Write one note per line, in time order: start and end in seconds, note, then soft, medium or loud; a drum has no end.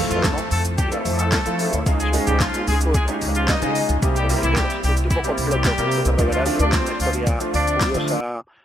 0.00 0.74 A3 medium
0.00 0.74 C4 medium
0.00 0.75 E4 medium
0.00 0.75 F4 medium
0.00 0.75 A4 loud
0.00 impact medium
0.11 0.30 F2 loud
0.11 0.22 F3 medium
0.11 0.22 F4 medium
0.11 closed hi-hat medium
0.11 shaker medium
0.24 0.47 A3 medium
0.24 0.46 A4 medium
0.24 kick loud
0.24 snare loud
0.24 clap loud
0.24 closed hi-hat medium
0.24 shaker medium
0.38 closed hi-hat medium
0.38 shaker medium
0.51 0.89 F2 medium
0.51 0.63 A3 medium
0.51 0.62 A4 medium
0.51 open hi-hat medium
0.51 shaker medium
0.65 closed hi-hat medium
0.65 shaker medium
0.78 0.90 G3 medium
0.78 0.89 G4 medium
0.78 kick loud
0.78 closed hi-hat medium
0.78 shaker medium
0.92 1.36 A3 medium
0.92 1.36 C4 medium
0.92 1.36 E4 medium
0.92 1.36 F4 medium
0.92 1.36 A4 medium
0.92 closed hi-hat medium
0.92 shaker medium
1.05 1.34 F2 medium
1.05 open hi-hat medium
1.05 shaker medium
1.19 1.30 A3 medium
1.19 1.30 A4 medium
1.19 closed hi-hat medium
1.19 shaker medium
1.32 1.71 A3 medium
1.32 1.70 A4 medium
1.32 kick loud
1.32 snare loud
1.32 clap loud
1.32 closed hi-hat medium
1.32 shaker medium
1.46 1.65 F3 medium
1.46 1.79 A3 medium
1.46 1.79 C4 medium
1.46 1.79 E4 medium
1.46 1.79 F4 medium
1.46 1.79 A4 medium
1.46 closed hi-hat medium
1.46 shaker medium
1.59 open hi-hat medium
1.59 shaker medium
1.59 shaker soft
1.73 1.82 D2 medium
1.73 closed hi-hat medium
1.73 shaker medium
1.86 2.15 C#2 loud
1.86 2.08 G#3 medium
1.86 2.08 C#4 medium
1.86 2.08 D#4 medium
1.86 2.09 F4 medium
1.86 2.09 G#4 medium
1.86 kick loud
1.86 closed hi-hat medium
1.86 shaker medium
2.00 2.11 G#3 medium
2.00 2.11 G#4 medium
2.00 closed hi-hat medium
2.00 shaker soft
2.00 shaker medium
2.13 2.91 G#3 medium
2.13 2.91 C#4 medium
2.13 2.91 D#4 medium
2.13 2.91 F4 medium
2.13 2.91 G#4 loud
2.13 open hi-hat medium
2.13 shaker medium
2.27 2.46 C#2 loud
2.27 2.38 G3 medium
2.27 2.38 G4 medium
2.27 closed hi-hat soft
2.27 shaker medium
2.40 2.63 F3 medium
2.40 2.62 F4 medium
2.40 kick loud
2.40 snare loud
2.40 clap loud
2.40 closed hi-hat medium
2.40 shaker medium
2.54 closed hi-hat medium
2.54 shaker medium
2.67 3.05 C#2 medium
2.67 2.79 G#3 medium
2.67 2.78 G#4 medium
2.67 open hi-hat medium
2.67 shaker medium
2.67 shaker soft
2.81 closed hi-hat medium
2.81 shaker medium
2.94 3.06 G#3 medium
2.94 3.05 G#4 medium
2.94 kick loud
2.94 closed hi-hat medium
2.94 shaker medium
3.08 3.52 G#3 medium
3.08 3.52 C#4 medium
3.08 3.52 D#4 medium
3.08 3.52 F4 medium
3.08 3.52 G4 medium
3.08 closed hi-hat medium
3.08 shaker medium
3.21 3.50 C#2 loud
3.21 open hi-hat medium
3.21 shaker medium
3.35 3.46 F3 medium
3.35 3.46 F4 medium
3.35 closed hi-hat medium
3.35 shaker medium
3.48 3.87 D#4 medium
3.48 3.87 D#5 medium
3.48 kick loud
3.48 snare loud
3.48 clap loud
3.48 closed hi-hat medium
3.48 shaker medium
3.62 3.81 C#3 medium
3.62 3.95 G#3 medium
3.62 3.95 C#4 medium
3.62 3.95 D#4 medium
3.62 3.95 F4 medium
3.62 3.95 G#4 medium
3.62 closed hi-hat medium
3.62 shaker medium
3.75 open hi-hat medium
3.75 shaker medium
3.75 shaker soft
3.89 3.98 C#2 loud
3.89 closed hi-hat medium
3.89 shaker medium
4.02 4.31 C2 loud
4.02 4.25 G3 medium
4.02 4.25 A#3 medium
4.02 4.25 C4 medium
4.02 4.25 E4 medium
4.02 4.25 G4 medium
4.02 kick loud
4.02 closed hi-hat medium
4.02 shaker medium
4.16 4.27 G3 medium
4.16 4.27 G4 medium
4.16 closed hi-hat medium
4.16 shaker soft
4.16 shaker medium
4.29 5.07 G3 medium
4.29 5.07 A#3 medium
4.29 5.07 C4 medium
4.29 5.07 E4 medium
4.29 5.07 G4 medium
4.29 open hi-hat medium
4.29 shaker medium
4.43 4.62 C2 loud
4.43 4.55 E3 medium
4.43 4.54 E4 medium
4.43 closed hi-hat medium
4.43 shaker medium
4.56 4.79 G3 medium
4.56 4.78 G4 medium
4.56 kick loud
4.56 snare loud
4.56 clap loud
4.56 closed hi-hat medium
4.56 shaker medium
4.70 closed hi-hat medium
4.70 shaker medium
4.84 5.21 C2 loud
4.84 4.95 G3 medium
4.84 4.95 G4 medium
4.84 open hi-hat medium
4.84 shaker medium
4.97 closed hi-hat medium
4.97 shaker medium
5.11 5.22 E3 medium
5.11 5.22 E4 medium
5.11 kick loud
5.11 closed hi-hat medium
5.11 shaker medium
5.24 5.68 G3 medium
5.24 5.68 A#3 medium
5.24 5.68 C4 medium
5.24 5.68 E4 medium
5.24 5.69 G4 medium
5.24 closed hi-hat medium
5.24 shaker medium
5.38 5.66 C2 loud
5.38 open hi-hat medium
5.38 shaker medium
5.51 5.63 G3 medium
5.51 5.62 G4 medium
5.51 closed hi-hat medium
5.51 shaker medium
5.64 6.03 G3 medium
5.64 6.03 G4 medium
5.64 kick loud
5.64 snare loud
5.64 clap loud
5.64 closed hi-hat medium
5.64 shaker medium
5.78 5.97 C3 medium
5.78 6.11 G3 medium
5.78 6.11 A#3 medium
5.78 6.11 C4 medium
5.78 6.11 E4 medium
5.78 6.12 A#4 medium
5.78 closed hi-hat medium
5.78 shaker medium
5.91 open hi-hat medium
5.91 shaker medium
5.91 shaker soft
6.05 6.15 C2 medium
6.05 closed hi-hat medium
6.05 shaker medium
6.05 shaker soft
6.19 6.47 D2 loud
6.19 6.41 F3 medium
6.19 6.41 A3 medium
6.19 6.41 C4 medium
6.19 6.41 D4 medium
6.19 6.41 F4 medium
6.19 kick loud
6.19 closed hi-hat medium
6.19 shaker medium
6.32 6.44 F3 medium
6.32 6.43 F4 medium
6.32 closed hi-hat medium
6.32 shaker medium
6.45 7.23 F3 medium
6.45 7.23 A3 medium
6.45 7.23 C4 medium
6.45 7.23 D4 medium
6.45 7.23 F4 loud
6.45 open hi-hat medium
6.45 shaker medium
6.59 6.78 D2 loud
6.59 6.70 D4 medium
6.59 6.71 D5 medium
6.59 closed hi-hat soft
6.59 shaker medium
6.73 6.95 C4 medium
6.73 6.95 C5 medium
6.73 kick loud
6.73 snare loud
6.73 clap loud
6.73 closed hi-hat medium
6.73 shaker medium
6.86 closed hi-hat medium
6.86 shaker medium
7.00 7.38 D2 medium
7.00 7.11 F3 medium
7.00 7.11 F4 medium
7.00 open hi-hat medium
7.00 shaker medium
7.13 closed hi-hat medium
7.13 shaker medium
7.27 kick loud
7.27 closed hi-hat medium
7.27 shaker medium
7.40 7.85 F3 medium
7.40 7.85 A3 medium
7.40 7.85 C4 medium
7.40 7.85 D4 medium
7.40 7.85 F4 medium
7.40 closed hi-hat medium
7.40 shaker medium
7.54 7.82 D2 loud
7.54 7.92 D4 medium
7.54 7.92 D5 medium
7.54 open hi-hat medium
7.54 shaker medium
7.67 closed hi-hat medium
7.67 shaker medium
7.81 kick loud
7.81 snare loud
7.81 clap loud
7.81 closed hi-hat medium
7.81 shaker medium
7.94 8.13 D3 medium
7.94 8.21 F3 medium
7.94 8.21 A3 medium
7.94 8.21 C4 medium
7.94 8.21 D4 medium
7.94 8.21 F4 medium
7.94 closed hi-hat medium
7.94 shaker medium
8.08 open hi-hat medium
8.08 shaker medium
8.08 shaker soft